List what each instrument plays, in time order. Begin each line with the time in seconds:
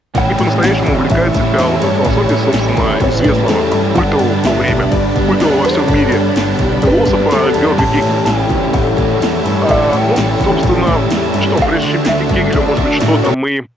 0.15 picked electric bass A1, overdriven electric guitar A2 E3 G3 C#4 E4, distorted electric guitar A2 E3 A3, twelve-string acoustic guitar G3, string machine G4 E5 A5 C#6, clean electric guitar G5, kick, ride
0.38 picked electric bass A2, distorted electric guitar E3 A3, twelve-string acoustic guitar G3, overdriven electric guitar G3 C#4 E4, ride
0.62 picked electric bass A1, overdriven electric guitar E3 G3 C#4 E4, twelve-string acoustic guitar C#4, clean electric guitar F#5, snare, ride
0.86 picked electric bass D2, distorted electric guitar E3 A3, twelve-string acoustic guitar E4, kick, ride
1.10 picked electric bass A1, distorted electric guitar A2 E3 A3, twelve-string acoustic guitar C#4, clean electric guitar E5, kick, ride
1.33 picked electric bass A2, distorted electric guitar E3 A3, twelve-string acoustic guitar G3, overdriven electric guitar G3 C#4 E4, kick, ride
1.57 picked electric bass E2, distorted electric guitar A2 E3 A3, overdriven electric guitar A2 E3 G3 C#4 E4, twelve-string acoustic guitar C#4, snare, ride
1.79 picked electric bass G2, distorted electric guitar E3 A3, overdriven electric guitar C#4 E4, twelve-string acoustic guitar A4, ride
1.84 overdriven electric guitar A2 E3 G3, clean electric guitar C#5
2.03 picked electric bass A1, distorted electric guitar A2 E3 A3, overdriven electric guitar A2 E3 G3 C#4, twelve-string acoustic guitar G3, kick, ride
2.07 overdriven electric guitar E4
2.28 picked electric bass A2, distorted electric guitar E3 A3, twelve-string acoustic guitar G3, overdriven electric guitar C#4 E4, ride
2.32 overdriven electric guitar G3
2.53 picked electric bass A1, overdriven electric guitar E3 G3 C#4 E4, twelve-string acoustic guitar C#4, snare, ride
2.76 picked electric bass D2, distorted electric guitar E3 A3, twelve-string acoustic guitar E4, kick, ride
3.00 picked electric bass A1, distorted electric guitar A2 E3 A3, twelve-string acoustic guitar C#4, kick, ride
3.04 clean electric guitar B4
3.23 picked electric bass A2, distorted electric guitar E3 A3, twelve-string acoustic guitar G3, overdriven electric guitar G3 C#4 E4, kick, ride
3.38 snare
3.48 picked electric bass E2, overdriven electric guitar A2 E3 G3 C#4 E4, distorted electric guitar A2 E3 A3, clean electric guitar A4, snare, ride
3.72 picked electric bass G2, overdriven electric guitar A2 E3 G3 C#4 E4, distorted electric guitar E3 A3, twelve-string acoustic guitar A4, ride
3.95 picked electric bass G1, distorted electric guitar G2 D3 G3, overdriven electric guitar G2 D3 G3 B3 D4, string machine F#5 B5, clean electric guitar F#5, kick, ride
4.19 picked electric bass G2, distorted electric guitar D3 G3, overdriven electric guitar G3 B3 D4, ride
4.43 picked electric bass G1, overdriven electric guitar D3 G3 B3 D4, twelve-string acoustic guitar B3, clean electric guitar E5, snare, ride
4.68 picked electric bass B1, distorted electric guitar D3 G3, twelve-string acoustic guitar D4, kick, ride
4.91 picked electric bass G1, distorted electric guitar G2 D3 G3, twelve-string acoustic guitar B3, clean electric guitar D5, kick, ride
5.15 picked electric bass G2, distorted electric guitar D3 G3, overdriven electric guitar G3 B3 D4, kick, ride
5.39 picked electric bass D2, distorted electric guitar G2 D3 G3, overdriven electric guitar G2 D3 G3 B3 D4, twelve-string acoustic guitar B3, snare, ride
5.64 picked electric bass E2, overdriven electric guitar G2 D3 G3 B3 D4, distorted electric guitar D3 G3, twelve-string acoustic guitar A4, clean electric guitar C#5, ride
5.87 picked electric bass G1, distorted electric guitar G2 D3 G3, overdriven electric guitar G2 D3 G3 B3 D4, kick, ride
6.11 picked electric bass G2, distorted electric guitar G3, overdriven electric guitar B3 D4, ride
6.15 distorted electric guitar D3, overdriven electric guitar G3
6.35 picked electric bass G1, overdriven electric guitar D3 G3 B3 D4, twelve-string acoustic guitar B3, snare, ride
6.59 picked electric bass B1, distorted electric guitar D3 G3, twelve-string acoustic guitar D4, kick, ride
6.82 picked electric bass G1, distorted electric guitar G2 D3, twelve-string acoustic guitar B3, kick, ride
6.86 distorted electric guitar G3, clean electric guitar B4
7.05 picked electric bass G2, distorted electric guitar G3, overdriven electric guitar G3 B3 D4, kick, ride
7.10 distorted electric guitar D3
7.20 snare
7.31 picked electric bass D2, overdriven electric guitar G2 D3 G3 B3 D4, distorted electric guitar G2 D3 G3, twelve-string acoustic guitar B3, clean electric guitar A4, snare, ride
7.53 picked electric bass E2, overdriven electric guitar G2 D3 G3 B3 D4, distorted electric guitar D3 G3, twelve-string acoustic guitar A4, ride
7.77 picked electric bass A1, distorted electric guitar A2 E3, overdriven electric guitar A2 E3 G3 C#4 E4, twelve-string acoustic guitar E3, string machine E5 A5 C#6, clean electric guitar A5, kick, crash
7.81 distorted electric guitar A3
8.01 picked electric bass A2, twelve-string acoustic guitar E3, distorted electric guitar E3 A3, overdriven electric guitar G3 C#4 E4, ride
8.25 picked electric bass A1, overdriven electric guitar E3 G3 C#4 E4, twelve-string acoustic guitar A3, clean electric guitar G5, snare, ride
8.48 picked electric bass D2, distorted electric guitar E3 A3, twelve-string acoustic guitar C#4, kick, ride
8.73 picked electric bass A1, distorted electric guitar A2 E3 A3, twelve-string acoustic guitar A3, clean electric guitar F#5, kick, ride
8.96 picked electric bass A2, twelve-string acoustic guitar E3, distorted electric guitar E3 A3, overdriven electric guitar G3 C#4 E4, kick, ride
9.12 snare
9.19 picked electric bass E2, distorted electric guitar A2 E3 A3, overdriven electric guitar A2 E3 G3 C#4 E4, twelve-string acoustic guitar A3, ride
9.23 snare
9.43 picked electric bass G2, overdriven electric guitar A2 E3 G3 C#4 E4, distorted electric guitar E3 A3, twelve-string acoustic guitar G4, ride
9.66 picked electric bass A1, distorted electric guitar A2 E3 A3, overdriven electric guitar A2 E3 G3 C#4 E4, twelve-string acoustic guitar E3, kick, ride
9.71 clean electric guitar E5
9.91 picked electric bass A2, twelve-string acoustic guitar E3, distorted electric guitar E3 A3, overdriven electric guitar G3 C#4 E4, clean electric guitar G5, ride
10.15 picked electric bass A1, overdriven electric guitar E3 G3 C#4 E4, twelve-string acoustic guitar A3, snare, ride
10.38 picked electric bass D2, distorted electric guitar E3 A3, twelve-string acoustic guitar C#4, kick, ride
10.61 picked electric bass A1, distorted electric guitar A2 E3 A3, twelve-string acoustic guitar A3, kick, ride
10.83 picked electric bass A2, distorted electric guitar A3, clean electric guitar F#5, kick, ride
10.87 twelve-string acoustic guitar E3, distorted electric guitar E3, overdriven electric guitar G3 C#4 E4
11.09 picked electric bass E2, distorted electric guitar A2 E3 A3, overdriven electric guitar A2 E3 G3 C#4, twelve-string acoustic guitar A3, snare, ride
11.13 overdriven electric guitar E4
11.33 picked electric bass G2, distorted electric guitar E3 A3, overdriven electric guitar E3 C#4 E4, twelve-string acoustic guitar G4, ride
11.37 overdriven electric guitar A2 G3
11.56 picked electric bass D2, distorted electric guitar D3 A3 D4, overdriven electric guitar D3 A3 D4 F#4, twelve-string acoustic guitar E3, string machine F#4 A5 C#6, kick, ride
11.62 clean electric guitar F#5
11.80 picked electric bass D3, twelve-string acoustic guitar E3, distorted electric guitar A3 D4, overdriven electric guitar D4 F#4, ride
11.85 overdriven electric guitar A3
12.05 picked electric bass D2, overdriven electric guitar D3 A3 D4 F#4, twelve-string acoustic guitar A3, snare, ride
12.09 clean electric guitar E5
12.28 picked electric bass G2, distorted electric guitar A3 D4, kick, ride
12.52 picked electric bass D2, distorted electric guitar D3 A3 D4, twelve-string acoustic guitar A3, clean electric guitar D5, kick, ride
12.76 picked electric bass D3, twelve-string acoustic guitar E3, overdriven electric guitar A3 D4 F#4, distorted electric guitar A3 D4, kick, ride
13.00 picked electric bass A2, distorted electric guitar D3 A3 D4, overdriven electric guitar D3 A3 D4 F#4, twelve-string acoustic guitar A3, snare, ride
13.24 picked electric bass B2, overdriven electric guitar D3 A3 D4 F#4, distorted electric guitar A3 D4, twelve-string acoustic guitar F#4, clean electric guitar C#5, ride